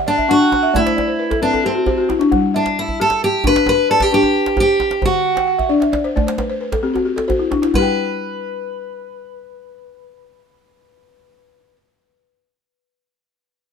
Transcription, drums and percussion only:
0.18 djembe slap soft
0.18 djembe bass soft
0.52 djembe tone medium
0.75 djembe bass medium
0.87 djembe slap medium
0.98 djembe tone medium
1.31 djembe slap medium
1.31 djembe bass medium
1.54 djembe tone medium
1.65 djembe slap soft
1.86 djembe bass medium
2.10 djembe tone medium
2.21 djembe slap soft
2.32 djembe slap soft
2.32 djembe bass medium
2.66 djembe slap medium
2.88 djembe slap soft
2.88 djembe bass soft
3.10 djembe slap medium
3.44 djembe bass medium
3.56 djembe slap medium
3.66 djembe tone medium
4.00 djembe slap medium
4.00 djembe bass medium
4.12 djembe slap soft
4.23 djembe tone medium
4.35 djembe slap soft
4.46 djembe slap medium
4.57 djembe bass medium
4.80 djembe tone medium
4.91 djembe slap medium
5.02 djembe slap soft
5.02 djembe bass medium
5.25 djembe slap soft
5.37 djembe slap medium
5.59 djembe slap soft
5.59 djembe bass medium
5.82 djembe slap medium
5.93 djembe tone medium
6.05 djembe slap soft
6.17 djembe slap soft
6.17 djembe bass medium
6.28 djembe slap medium
6.38 djembe tone medium
6.72 djembe slap medium
6.72 djembe bass medium
6.96 djembe tone medium
7.18 djembe slap medium
7.30 djembe bass medium
7.52 djembe slap soft
7.52 djembe tone medium
7.63 djembe slap soft
7.74 djembe bass medium

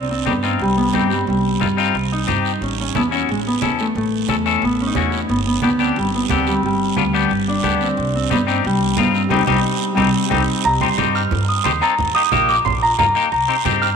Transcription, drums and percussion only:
0.26 high conga medium
0.26 short guiro medium
0.43 short guiro medium
0.59 high conga soft
0.59 long guiro medium
0.93 high conga medium
0.93 short guiro medium
1.10 short guiro medium
1.27 high conga soft
1.27 long guiro medium
1.61 high conga medium
1.61 short guiro medium
1.78 short guiro medium
1.94 high conga soft
1.94 long guiro medium
2.28 high conga medium
2.28 short guiro medium
2.45 short guiro medium
2.62 high conga soft
2.62 long guiro medium
2.95 high conga medium
2.95 short guiro medium
3.12 short guiro medium
3.29 high conga soft
3.29 long guiro medium
3.62 high conga medium
3.62 short guiro medium
3.79 short guiro medium
3.96 high conga soft
3.96 long guiro medium
4.29 high conga medium
4.29 short guiro medium
4.46 short guiro medium
4.62 high conga soft
4.62 long guiro medium
4.95 high conga medium
4.95 short guiro medium
5.12 short guiro medium
5.29 high conga soft
5.29 long guiro medium
5.62 high conga medium
5.62 short guiro medium
5.79 short guiro medium
5.96 high conga soft
5.96 long guiro medium
6.29 high conga medium
6.29 short guiro medium
6.47 short guiro medium
6.63 high conga soft
6.63 long guiro medium
6.97 high conga medium
6.97 short guiro medium
7.14 short guiro medium
7.30 high conga soft
7.30 long guiro medium
7.64 high conga medium
7.64 short guiro medium
7.81 short guiro medium
7.97 high conga soft
7.97 long guiro medium
8.31 high conga medium
8.31 short guiro medium
8.48 short guiro medium
8.64 high conga soft
8.64 long guiro medium
8.97 high conga medium
8.97 short guiro medium
9.15 short guiro medium
9.30 high conga medium
9.30 long guiro loud
9.47 high conga loud
9.47 long guiro medium
9.97 high conga medium
9.97 long guiro loud
10.31 high conga loud
10.31 long guiro medium
10.65 long guiro medium
10.81 high conga medium
10.98 high conga medium
10.98 short guiro medium
11.15 short guiro medium
11.31 low conga medium
11.31 long guiro medium
11.65 high conga medium
11.65 short guiro medium
11.82 short guiro medium
11.98 low conga medium
11.98 long guiro medium
12.32 high conga medium
12.32 short guiro medium
12.49 short guiro medium
12.65 low conga medium
12.65 long guiro medium
12.99 high conga medium
12.99 low conga medium
12.99 short guiro medium
13.15 short guiro medium
13.32 long guiro medium
13.66 high conga medium
13.66 short guiro medium
13.82 short guiro medium

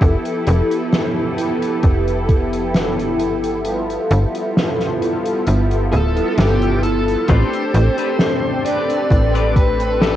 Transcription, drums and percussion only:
0.01 kick loud
0.01 closed hi-hat medium
0.26 closed hi-hat medium
0.47 closed hi-hat medium
0.71 closed hi-hat medium
0.93 snare loud
0.93 closed hi-hat medium
1.38 closed hi-hat medium
1.62 closed hi-hat medium
1.83 kick loud
1.83 closed hi-hat medium
2.08 closed hi-hat soft
2.29 kick loud
2.29 closed hi-hat medium
2.53 closed hi-hat medium
2.74 snare loud
2.74 closed hi-hat medium
2.99 closed hi-hat medium
3.20 closed hi-hat medium
3.44 closed hi-hat medium
3.65 closed hi-hat medium
3.90 closed hi-hat medium
4.11 closed hi-hat medium
4.35 closed hi-hat medium
4.57 snare loud
4.57 closed hi-hat medium
4.80 snare soft
4.80 closed hi-hat medium
5.02 closed hi-hat medium
5.26 closed hi-hat medium
5.47 closed hi-hat loud
5.71 closed hi-hat medium
5.93 closed hi-hat medium
6.17 closed hi-hat medium
6.38 snare loud
6.38 closed hi-hat medium
6.62 closed hi-hat medium
6.83 closed hi-hat medium
7.08 closed hi-hat medium
7.28 kick loud
7.28 closed hi-hat loud
7.53 closed hi-hat medium
7.74 closed hi-hat medium
7.98 closed hi-hat medium
8.19 snare loud
8.19 closed hi-hat medium
8.66 closed hi-hat loud
8.90 closed hi-hat medium
9.10 kick loud
9.10 closed hi-hat medium
9.35 closed hi-hat medium
9.56 kick loud
9.56 closed hi-hat medium
9.80 closed hi-hat medium
10.01 snare loud
10.01 closed hi-hat medium

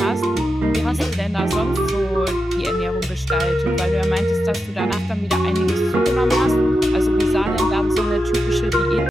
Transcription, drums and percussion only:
0.23 ride soft
0.37 ride soft
0.75 hi-hat pedal soft
0.75 ride medium
1.00 snare soft
1.12 ride medium
1.51 hi-hat pedal soft
1.51 ride medium
1.75 ride soft
1.88 ride medium
2.27 hi-hat pedal soft
2.27 ride medium
2.51 ride soft
2.65 ride soft
3.02 hi-hat pedal soft
3.02 ride medium
3.27 ride soft
3.40 ride medium
3.78 hi-hat pedal medium
3.78 ride medium
4.03 ride soft
4.16 ride soft
4.54 hi-hat pedal soft
4.54 ride medium
4.92 ride medium
5.31 hi-hat pedal medium
5.31 ride medium
5.56 ride soft
5.68 ride medium
6.06 hi-hat pedal medium
6.06 ride medium
6.30 snare medium
6.30 ride medium
6.82 hi-hat pedal soft
6.82 ride medium
7.20 ride medium
7.58 hi-hat pedal medium
7.58 ride medium
7.96 ride medium
8.34 hi-hat pedal medium
8.34 ride medium
8.72 ride medium

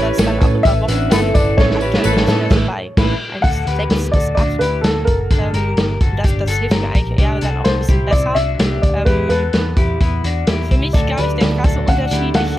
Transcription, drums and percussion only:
0.18 snare loud
0.18 closed hi-hat medium
0.18 tambourine loud
0.42 kick loud
0.42 closed hi-hat medium
0.42 tambourine soft
0.65 kick medium
0.65 closed hi-hat medium
0.65 tambourine soft
0.88 closed hi-hat medium
0.88 tambourine medium
1.11 snare loud
1.11 closed hi-hat loud
1.11 tambourine loud
1.35 kick medium
1.35 closed hi-hat medium
1.35 tambourine medium
1.58 kick loud
1.58 snare medium
1.71 snare soft
1.81 tambourine soft
1.94 snare medium
2.04 tambourine medium
2.17 snare medium
2.27 snare medium
2.27 tambourine soft
2.51 kick loud
2.51 snare loud
2.51 crash medium
2.97 kick loud
2.97 snare loud
2.97 crash medium
3.44 kick medium
3.44 closed hi-hat medium
3.67 closed hi-hat medium
3.90 snare medium
3.90 closed hi-hat medium
4.13 kick medium
4.13 closed hi-hat medium
4.37 kick medium
4.37 closed hi-hat medium
4.61 closed hi-hat medium
4.84 snare medium
4.84 closed hi-hat medium
5.07 kick medium
5.07 closed hi-hat medium
5.31 kick medium
5.31 closed hi-hat medium
5.54 closed hi-hat medium
5.77 snare medium
5.77 closed hi-hat medium
6.01 kick medium
6.01 closed hi-hat medium
6.24 kick medium
6.24 closed hi-hat medium
6.47 closed hi-hat medium
6.71 snare loud
6.71 closed hi-hat medium
6.95 kick medium
6.95 closed hi-hat medium
7.18 kick loud
7.18 closed hi-hat medium
7.41 closed hi-hat medium
7.65 snare medium
7.65 closed hi-hat medium
7.89 kick medium
7.89 closed hi-hat medium
8.13 kick medium
8.13 closed hi-hat medium
8.36 closed hi-hat medium
8.59 snare loud
8.59 closed hi-hat loud
8.83 kick medium
8.83 closed hi-hat medium
9.06 kick medium
9.06 closed hi-hat medium
9.30 closed hi-hat medium
9.53 snare medium
9.53 closed hi-hat medium
9.77 kick medium
9.77 closed hi-hat medium
10.01 kick medium
10.01 closed hi-hat medium
10.24 closed hi-hat medium
10.47 snare loud
10.47 closed hi-hat loud
10.71 kick medium
10.71 closed hi-hat medium
10.94 kick medium
10.94 closed hi-hat medium
11.18 closed hi-hat medium
11.41 snare medium
11.41 closed hi-hat medium
11.64 kick medium
11.64 closed hi-hat medium
11.88 kick medium
11.88 closed hi-hat medium
12.11 closed hi-hat medium
12.34 snare loud
12.34 closed hi-hat medium

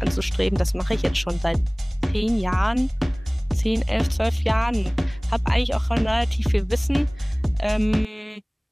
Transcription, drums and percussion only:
0.07 kick loud
0.07 snare loud
0.07 closed hi-hat medium
0.07 cabasa soft
0.19 closed hi-hat soft
0.19 cabasa soft
0.31 open hi-hat loud
0.31 cabasa medium
0.43 closed hi-hat soft
0.43 cabasa soft
0.56 kick loud
0.56 closed hi-hat medium
0.56 cabasa soft
0.68 closed hi-hat soft
0.68 cabasa soft
0.80 open hi-hat loud
0.80 cabasa medium
0.93 snare soft
0.93 closed hi-hat soft
0.93 cabasa soft
1.05 kick loud
1.05 snare loud
1.05 closed hi-hat medium
1.05 cabasa soft
1.17 closed hi-hat soft
1.17 cabasa soft
1.29 open hi-hat loud
1.29 cabasa medium
1.42 closed hi-hat soft
1.42 cabasa soft
1.54 kick loud
1.54 closed hi-hat medium
1.54 cabasa soft
1.66 closed hi-hat soft
1.66 cabasa soft
1.79 open hi-hat loud
1.79 cabasa medium
1.91 closed hi-hat soft
1.91 cabasa soft
2.03 kick loud
2.03 snare loud
2.03 closed hi-hat medium
2.03 cabasa soft
2.16 closed hi-hat soft
2.16 cabasa soft
2.28 open hi-hat loud
2.28 cabasa medium
2.40 closed hi-hat soft
2.40 cabasa soft
2.52 kick loud
2.52 closed hi-hat medium
2.52 cabasa soft
2.65 closed hi-hat soft
2.65 cabasa soft
2.77 open hi-hat loud
2.77 cabasa medium
2.89 closed hi-hat soft
2.89 cabasa soft
3.02 kick loud
3.02 snare loud
3.02 closed hi-hat medium
3.02 cabasa soft
3.14 closed hi-hat soft
3.14 cabasa soft
3.26 open hi-hat loud
3.26 cabasa medium
3.38 closed hi-hat soft
3.38 cabasa soft
3.51 kick loud
3.51 closed hi-hat medium
3.51 cabasa soft
3.63 closed hi-hat soft
3.63 cabasa soft
3.75 open hi-hat loud
3.75 cabasa medium
3.88 closed hi-hat soft
3.88 cabasa soft
4.00 kick loud
4.00 snare loud
4.00 closed hi-hat medium
4.00 cabasa soft
4.12 closed hi-hat soft
4.12 cabasa soft
4.25 open hi-hat loud
4.25 cabasa medium
4.37 closed hi-hat soft
4.37 cabasa soft
4.49 kick loud
4.49 closed hi-hat medium
4.49 cabasa soft
4.61 closed hi-hat soft
4.61 cabasa soft
4.74 open hi-hat loud
4.74 cabasa medium
4.86 snare soft
4.86 closed hi-hat soft
4.86 cabasa soft
4.98 kick loud
4.98 snare loud
4.98 closed hi-hat medium
4.98 cabasa soft
5.11 closed hi-hat soft
5.11 cabasa soft
5.23 open hi-hat loud
5.23 cabasa medium
5.35 closed hi-hat soft
5.35 cabasa soft
5.47 kick loud
5.47 closed hi-hat medium
5.47 cabasa soft
5.60 closed hi-hat soft
5.60 cabasa soft
5.72 open hi-hat loud
5.72 cabasa medium
5.84 closed hi-hat soft
5.84 cabasa soft
5.97 kick loud
5.97 snare loud
5.97 closed hi-hat medium
5.97 cabasa soft
6.09 closed hi-hat soft
6.09 cabasa soft
6.21 open hi-hat loud
6.21 cabasa medium
6.34 closed hi-hat soft
6.34 cabasa soft
6.46 kick loud
6.46 closed hi-hat medium
6.46 cabasa soft
6.58 closed hi-hat soft
6.58 cabasa soft
6.70 open hi-hat loud
6.70 cabasa medium
6.83 closed hi-hat soft
6.83 cabasa soft
6.95 kick loud
6.95 snare loud
6.95 closed hi-hat medium
6.95 cabasa soft
7.07 closed hi-hat soft
7.07 cabasa soft
7.20 open hi-hat loud
7.20 cabasa medium
7.32 closed hi-hat soft
7.32 cabasa soft
7.44 kick loud
7.44 closed hi-hat medium
7.44 cabasa soft
7.56 closed hi-hat soft
7.56 cabasa soft
7.69 open hi-hat loud
7.69 cabasa medium
7.81 closed hi-hat soft
7.81 cabasa soft
7.93 kick loud
7.93 snare loud
7.93 closed hi-hat medium
7.93 cabasa soft

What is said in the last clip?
anzustreben, das mache ich jetzt schon seit zehn Jahren 10, 11, 12 Jahren und habe eigentlich auch relativ viel Wissen. Ähm,